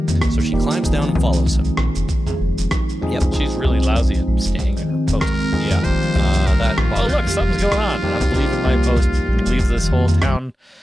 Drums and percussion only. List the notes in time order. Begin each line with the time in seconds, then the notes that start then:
0.08 mid tom, cabasa
0.21 kick, cross-stick, cabasa
0.39 cabasa
0.71 cabasa
0.84 kick, cabasa
1.02 cabasa
1.15 frame drum
1.33 cabasa
1.46 kick, cabasa
1.64 cabasa
1.77 cross-stick
1.95 cabasa
2.09 kick, cabasa
2.27 mid tom, cabasa
2.58 cabasa
2.71 kick, cross-stick, cabasa
2.89 cabasa
3.02 mid tom
3.20 frame drum, cabasa
3.34 kick, cabasa
3.51 cabasa
3.64 frame drum
3.83 cabasa
3.96 kick, mid tom, cabasa
4.14 cabasa
4.45 cabasa
4.59 kick, frame drum, cabasa
4.77 cabasa
5.08 mid tom, cabasa
5.21 kick, cross-stick, cabasa
5.40 cabasa
5.53 frame drum
5.71 cabasa
5.84 kick, cabasa
6.02 cabasa
6.16 frame drum
6.33 cabasa
6.47 kick, cabasa
6.65 cabasa
6.78 cross-stick
6.96 cabasa
7.09 kick, cabasa
7.27 mid tom, cabasa
7.58 cabasa
7.72 kick, cross-stick, cabasa
7.90 cabasa
8.03 mid tom
8.21 frame drum, cabasa
8.34 kick, cabasa
8.52 cabasa
8.65 frame drum
8.83 cabasa
8.96 kick, mid tom, cabasa
9.15 cabasa
9.46 cabasa
9.59 kick, frame drum, cabasa
9.77 cabasa
10.08 mid tom, cabasa
10.22 kick, cross-stick, cabasa